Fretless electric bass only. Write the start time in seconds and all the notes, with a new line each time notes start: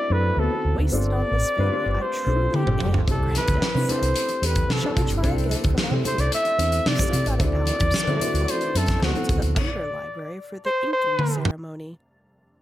0.10 F#2
0.37 D2
0.65 D2
0.78 D2
0.91 G1
1.31 A1
1.58 G2
1.86 G1
2.27 B1
2.66 G1
2.81 F1
2.94 G1
3.07 C2
3.48 D2
3.75 C3
4.02 C2
4.42 E2
4.69 C3
4.97 C3
5.10 G1
5.24 C2
5.64 D2
5.91 C3
6.18 C2
6.59 E2
6.86 C3
7.13 C3
7.26 A1
7.40 D2
7.80 E2
7.94 muted fretless electric bass stroke
8.07 D3
8.34 D2
8.75 F#2
9.02 D2
9.29 D2
9.43 D2